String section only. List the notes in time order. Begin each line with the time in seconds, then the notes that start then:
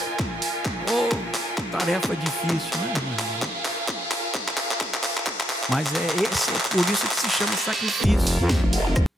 Already playing: F4 A#4 D#5 G#5
1.53 F5
8.04 F4
8.12 A#4
8.73 D#5